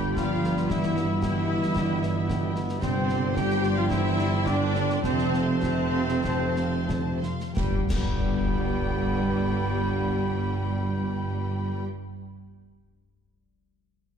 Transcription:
Already playing: tuba G1, harp G2 D3 G3 D4 B4 D5 B5, double bass section G2, trombone section D3 B3, cello section G3, french horn section G4, viola section G4, violin section B4 G5, oboe G5, clarinet G5, flute B5
0.04 harp G4
0.16 cello section F3, viola section F4, french horn section F4, violin section G4 D5 F5, harp D5, oboe F5, concert bass drum, snare
0.32 harp B5
0.43 violin section B4 G5, harp D5, snare
0.57 harp G4, snare
0.68 harp G2, trombone section B2, cello section E3, viola section E4, violin section G4 E5 G5, clarinet E5, oboe E5, concert bass drum, snare
0.73 french horn section E4
0.83 harp G3, snare
0.96 violin section B4 E5, harp B4, snare
1.21 cello section E3, viola section E4, french horn section E4, violin section G4 E5 G5, harp B4, oboe E5, concert bass drum, snare
1.49 violin section B4 E5, harp B4
1.63 harp G4, snare
1.76 harp G2, violin section G4 G5, concert bass drum, snare
1.90 harp G3
2.01 violin section B4 E5, harp B4, snare
2.16 harp G4
2.28 violin section G4 G5, harp B4, concert bass drum, snare
2.43 harp B5
2.54 violin section B4 E5, harp B4, snare
2.69 harp G4, snare
2.80 tuba G1, double bass section G2, harp G2, cello section C3, trombone section D3 C4, viola section C4, french horn section C4, violin section C5 G5, oboe C5, clarinet D5, flute G5, concert bass drum, snare, crash
2.97 harp G3
3.07 violin section D5 C6, snare
3.34 cello section G3, french horn section G4, viola section G4, violin section C5 G5, oboe G5, concert bass drum, snare
3.49 harp C6, snare
3.62 violin section D5 C6, harp D5, snare
3.74 cello section F3, french horn section F4, viola section F4, violin section F5, oboe F5
3.89 harp D3, cello section E3, french horn section E4, viola section E4, violin section C5 E5 G5, oboe E5, concert bass drum, snare
4.05 harp G3
4.18 harp C5, violin section D5 C6, snare
4.45 cello section D3, viola section D4, french horn section D4, violin section C5 D5 G5, oboe D5, harp D5, concert bass drum, snare
4.62 harp C6
4.75 harp D5, violin section D5 C6, snare
4.90 harp G4, snare
5.02 tuba F1, double bass section F2, harp F2, trombone section C3 A3, cello section C3, viola section C4, french horn section C4, violin section C5 A5, oboe C5, clarinet C5, flute A5, concert bass drum, snare
5.19 harp A3, snare
5.34 harp C5, violin section F5 C6, snare
5.59 cello section C3, french horn section C4, violin section C5, oboe C5, harp F5, concert bass drum, snare
5.63 viola section C4, violin section C5 A5
5.79 harp C6
5.94 harp F5, violin section F5 C6
6.09 snare
6.24 harp C3, violin section C5 A5, concert bass drum, snare
6.40 harp A3
6.56 harp C5, violin section F5 C6, snare
6.73 harp A4
6.89 violin section C5 A5, harp F5, concert bass drum, snare
7.06 harp C6
7.22 violin section F5 C6, harp F5, snare
7.40 harp A4, snare
7.55 tuba G1, double bass section G2, harp G2, french horn section B2, trombone section D3 B3, cello section G3, viola section G3, violin section B4 G5, clarinet D5, oboe G5, flute B5, concert bass drum, snare
7.64 harp G3
7.71 harp D4
7.79 harp B4
7.86 violin section B4 G5, harp D5, clarinet D5
7.90 tuba G1, double bass section G2, harp G2, cello section G3, viola section G3, violin section G5, oboe G5, flute B5, concert bass drum, snare, crash
7.97 harp G3
8.04 harp D4
8.11 harp B4
8.18 harp D5

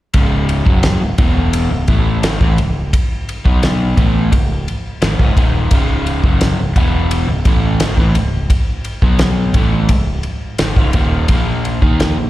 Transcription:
0.14 fingered electric bass C#1, overdriven electric guitar C#2 G#2 C#3, kick, ride
0.49 ride
0.66 fingered electric bass F#1, overdriven electric guitar F#2 C#3 F#3, kick
0.83 snare, ride
1.01 fingered electric bass C#1, overdriven electric guitar C#2 G#2
1.18 fingered electric bass E1, overdriven electric guitar E2 B2 E3, kick, ride
1.53 ride
1.71 fingered electric bass C#1, overdriven electric guitar C#2 G#2
1.88 fingered electric bass A1, overdriven electric guitar A2 E3 A3, kick, ride
2.23 fingered electric bass G#1, overdriven electric guitar G#2 D#3, snare, ride
2.41 fingered electric bass A1, overdriven electric guitar A2 E3, kick
2.58 fingered electric bass C#1, overdriven electric guitar C#2 G#2, ride
2.93 kick, ride
3.29 ride
3.45 fingered electric bass B1, overdriven electric guitar B2 F#3 B3, kick
3.63 snare, ride
3.97 fingered electric bass A1, overdriven electric guitar A2 E3 A3, kick, ride
4.32 fingered electric bass C#1, overdriven electric guitar C#2 G#2, kick, ride
4.68 ride
5.02 fingered electric bass G#1, overdriven electric guitar G#2 D#3, snare, ride
5.19 fingered electric bass C#1, overdriven electric guitar C#2 G#2, kick
5.37 fingered electric bass D#1, overdriven electric guitar D#2 A#2 D#3, kick, ride
5.71 fingered electric bass C#1, overdriven electric guitar C#2 G#2 C#3, kick, ride
6.07 ride
6.24 fingered electric bass F#1, overdriven electric guitar F#2 C#3 F#3, kick
6.41 snare, ride
6.58 fingered electric bass C#1, overdriven electric guitar C#2 G#2
6.76 fingered electric bass E1, overdriven electric guitar E2 B2 E3, kick, ride
7.11 ride
7.28 fingered electric bass C#1, overdriven electric guitar C#2 G#2
7.45 fingered electric bass A1, overdriven electric guitar A2 E3 A3, kick, ride
7.80 fingered electric bass G#1, overdriven electric guitar G#2 D#3, snare, ride
7.97 fingered electric bass A1, overdriven electric guitar A2 E3, kick
8.14 fingered electric bass C#1, overdriven electric guitar C#2 G#2, ride
8.50 kick, ride
8.85 ride
9.02 fingered electric bass B1, overdriven electric guitar B2 F#3 B3, kick
9.19 snare, ride
9.54 fingered electric bass A1, overdriven electric guitar A2 E3 A3, kick, ride
9.89 fingered electric bass C#1, overdriven electric guitar C#2 G#2, kick, ride
10.23 ride
10.58 fingered electric bass G#1, overdriven electric guitar G#2 D#3, snare, ride
10.76 fingered electric bass C#1, overdriven electric guitar C#2 G#2, kick
10.93 fingered electric bass D#1, overdriven electric guitar D#2 A#2 D#3, kick, ride
11.28 fingered electric bass A#1, overdriven electric guitar A#2 F3 A#3, kick, ride
11.65 ride
11.82 fingered electric bass D#2, overdriven electric guitar D#3 A#3 D#4, kick
12.00 snare, ride
12.17 fingered electric bass A#1, overdriven electric guitar A#2 F3

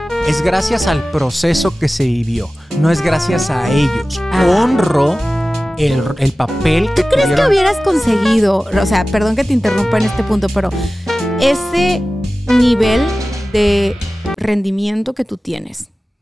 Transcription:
Already playing: upright bass F1
0.10 tenor saxophone A#3, trumpet A#4, open hi-hat
0.21 upright bass C2, snare, open hi-hat
0.45 kick
0.58 tenor saxophone A3, trumpet A4, closed hi-hat
0.80 hollow-body jazz guitar E3 A#3 D4 G4, tenor saxophone D4, trumpet D5, kick, ride
0.93 upright bass E2
1.17 snare
1.29 closed hi-hat
1.52 upright bass E2, hollow-body jazz guitar G3 C#4 E4, open hi-hat
1.65 upright bass A1, open hi-hat
2.00 closed hi-hat
2.23 open hi-hat
2.35 upright bass D2, open hi-hat
2.70 hollow-body jazz guitar D3 G3 C4 F4, closed hi-hat
2.93 upright bass C#2, tenor saxophone G3, trumpet G4, open hi-hat
3.05 upright bass A1, tenor saxophone F3, trumpet F4, open hi-hat
3.28 hollow-body jazz guitar D3 G3 C4 F4, tenor saxophone F#3, trumpet F#4
3.41 tenor saxophone G3, closed hi-hat
3.46 trumpet G4
3.64 hollow-body jazz guitar G3 A#3 D#4, tenor saxophone A3, trumpet A4, open hi-hat
3.77 upright bass C2, tenor saxophone A#3, trumpet A#4, open hi-hat
4.02 tenor saxophone D3, trumpet D4
4.12 tenor saxophone G3, trumpet G4, closed hi-hat
4.35 hollow-body jazz guitar F3 C#4 D#4 A4, tenor saxophone A#3, trumpet A#4, open hi-hat
4.47 upright bass F2, tenor saxophone A3, trumpet A4, open hi-hat
4.70 hollow-body jazz guitar F3 C#4 D#4 A4, trumpet F#4
4.74 tenor saxophone F#3
4.84 tenor saxophone F3, trumpet F4, closed hi-hat
5.06 tenor saxophone D#3, trumpet D#4, open hi-hat
5.19 upright bass A#1, tenor saxophone E3, trumpet E4, open hi-hat
5.54 closed hi-hat
5.66 upright bass C2
5.77 upright bass A1, open hi-hat
5.88 upright bass F1, hollow-body jazz guitar A#3 D4 A4 C5, open hi-hat
6.24 upright bass D#2, closed hi-hat
6.48 hollow-body jazz guitar G#3 C#4 F#4 B4, open hi-hat
6.60 upright bass G#1, tenor saxophone F#3, trumpet F#4, open hi-hat
6.84 tenor saxophone A#3, trumpet A#4
6.96 tenor saxophone D#4, trumpet D#5, closed hi-hat
7.18 hollow-body jazz guitar B3 F4 A#4, tenor saxophone F#4, trumpet F#5, muted upright bass stroke, open hi-hat
7.31 upright bass C#2, tenor saxophone F4, trumpet F5, open hi-hat
7.44 tenor saxophone G4, trumpet G5
7.56 tenor saxophone F4, trumpet F5
7.66 tenor saxophone D#4, closed hi-hat
7.70 trumpet D#5
7.89 tenor saxophone B3, trumpet B4, open hi-hat
8.01 upright bass F#2, tenor saxophone A#3, trumpet A#4, open hi-hat
8.25 tenor saxophone C#4, trumpet C#5, snare
8.36 upright bass F2, closed hi-hat
8.60 open hi-hat
8.72 upright bass C#2, hollow-body jazz guitar F#3 A#3 D#4 G#4, open hi-hat
9.07 closed hi-hat
9.30 open hi-hat
9.42 upright bass G1, open hi-hat
9.64 tenor saxophone B3, trumpet B4, snare
9.77 upright bass A#1, tenor saxophone A#3, trumpet A#4, closed hi-hat
10.00 tenor saxophone G3, trumpet G4, snare, ride
10.13 upright bass C2
10.48 closed hi-hat
10.71 hollow-body jazz guitar F3 A3 E4 G4, open hi-hat
10.83 upright bass F2, open hi-hat
11.06 tenor saxophone A#3, trumpet A#4, snare
11.18 hollow-body jazz guitar F3 A3 E4 G4, tenor saxophone A3, trumpet A4, closed hi-hat
11.41 tenor saxophone F3, trumpet F4, open hi-hat
11.53 upright bass D2, open hi-hat
11.77 hollow-body jazz guitar D3 G3 C4 F4
11.89 closed hi-hat
12.24 upright bass G1, open hi-hat
12.47 tenor saxophone B3, trumpet B4, snare
12.58 upright bass B1, tenor saxophone A#3, trumpet A#4, closed hi-hat
12.82 tenor saxophone G3, hollow-body jazz guitar A#3 E4 G4, trumpet G4, kick, crash
12.95 upright bass C2
13.07 snare
13.19 snare
13.31 snare
13.54 muted upright bass stroke, kick, crash
13.67 upright bass F2
13.89 kick
14.01 upright bass E2, snare, hi-hat pedal, ride
14.24 hollow-body jazz guitar F3 A3 D4 G4, trumpet G4, kick, ride

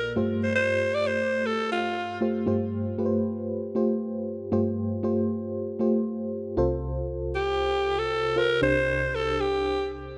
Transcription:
Already playing: fm electric piano A#1 A#2 A#3 F4 A4 D5, alto saxophone A#4
0.16 fm electric piano G2 A3 F4 G4 C5
0.43 alto saxophone C5
0.56 alto saxophone C5
0.95 alto saxophone D5
1.07 alto saxophone C5
1.46 alto saxophone A4
1.72 alto saxophone F4
2.21 fm electric piano A3 F4 G4 C5
2.46 fm electric piano G2 A3 F4 G4 C5
2.98 fm electric piano A3 F4 G4 B4
3.06 fm electric piano C5
3.75 fm electric piano A3 F4 G4 C5
4.52 fm electric piano G2 A3 F4 G4 C5
5.03 fm electric piano A3 F4 G4 C5
5.79 fm electric piano A3 F4 G4 C5
6.57 fm electric piano C2 C3 F4 A4 C5
7.35 alto saxophone G4
7.99 alto saxophone A4
8.36 fm electric piano F4 A4 C5, alto saxophone A#4
8.62 fm electric piano C2 C3 D4 G4 C5, alto saxophone C5
9.15 alto saxophone A4
9.41 alto saxophone G4

